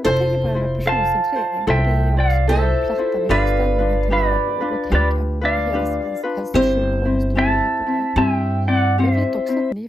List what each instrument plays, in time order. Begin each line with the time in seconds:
Already playing: steel-string acoustic guitar G4
0.04 upright bass F1, ukulele E4 F4 A4 C5, steel-string acoustic guitar C5
0.54 ukulele E4 F4 C5
0.85 ukulele F4 A4 C5, pedal steel guitar F5 A5
1.36 ukulele F4 C5
1.67 upright bass C2, ukulele E4 F4 A4 C5, pedal steel guitar E5 G5
2.16 ukulele F4 C5, pedal steel guitar D5 F5
2.48 ukulele E4 F4 A4 C5, steel-string acoustic guitar A4, pedal steel guitar C5 E5
2.98 ukulele E4 F4 C5
3.29 upright bass G1, ukulele D4 F4 G4 B4, steel-string acoustic guitar B4, pedal steel guitar D5 F5
3.78 ukulele D4 F4 B4
4.10 ukulele D4 F4 G4 B4, pedal steel guitar B4 D5
4.61 ukulele D4 F4 B4
4.92 upright bass D2, ukulele D4 F4 G4 B4, pedal steel guitar B4 D5
5.41 ukulele D4 F4 B4, pedal steel guitar D5 F5
5.73 ukulele D4 F4 G4 B4
6.23 ukulele D4 F4 B4
6.54 upright bass G1, ukulele C4 E4 G4, steel-string acoustic guitar C5
7.05 ukulele C4 E4
7.35 ukulele C4 E4 G4, pedal steel guitar E5 A5
7.86 ukulele C4 E4
8.16 upright bass G2, ukulele C4 E4 G4, pedal steel guitar E5 G#5
8.37 pedal steel guitar G5
8.68 ukulele C4 E4, pedal steel guitar D5 F#5
8.98 ukulele C4 E4 G4, pedal steel guitar C5 E5
9.49 ukulele C4 E4